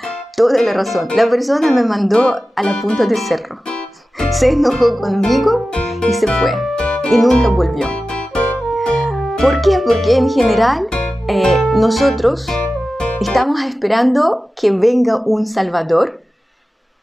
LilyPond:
<<
  \new Staff \with { instrumentName = "Cavaquinho" } { \time 2/4 \key f \major \tempo 4 = 116 <f' a' c'' f''>8 r8 <f' a' c'' f''>8 <f' a' c'' f''>8 | <f' bes' c'' f''>8 r8 <f' bes' c'' f''>8 r8 | <d' g' b' d''>8 r8 <d' g' b' d''>8 <d' g' b' d''>8 | <e' g' c'' e''>8 r8 <e' g' c'' e''>8 r8 |
<f' a' c'' f''>8 r8 <f' a' c'' f''>8 r8 | <f' bes' c'' f''>8 r8 <f' bes' c'' f''>8 <f' bes' c'' f''>8 | <d' g' b' d''>8 r8 <d' g' b' d''>8 <d' g' b' d''>8 | <e' g' c'' e''>8 r8 <e' g' c'' e''>8 <e' g' c'' e''>8 |
<g' bes' d'' f''>8 r8 <g' bes' d'' f''>8 r8 | <d' a' d'' e''>8 r8 <d' a' d'' e''>8 r8 | <f' bes' des'' f''>8 r8 <f' bes' des'' f''>8 r8 | <a' c'' e'' g''>8 r8 <a' c'' e'' g''>8 r8 |
<f' bes' c'' d''>8 r8 <f' bes' c'' d''>8 <f' bes' c'' d''>8 | }
  \new Staff \with { instrumentName = "Trumpet" } { \time 2/4 \key f \major r2 | r2 | r2 | r2 |
d''8 c''4 g'32 a'32 g'16 | a'8 g'8 f'8. r16 | e''8 d''4 a'8 | bes'8 a'8 g'8. r16 |
c''8 bes'4 g'8 | e''8 d''4 a'8 | c''8 r4 a'8~ | a'4. r8 |
d''8 c''4 g'8 | }
  \new Staff \with { instrumentName = "Upright bass" } { \clef bass \time 2/4 \key f \major r2 | r2 | r2 | r2 |
f,,4 a,,4 | bes,,4 f,4 | b,,4 d,4 | c,4 a,,4 |
g,,4 des,4 | d,4 f,4 | bes,,4 bes,,4 | c,4 d,8 c,8 |
bes,,4 bes,,4 | }
>>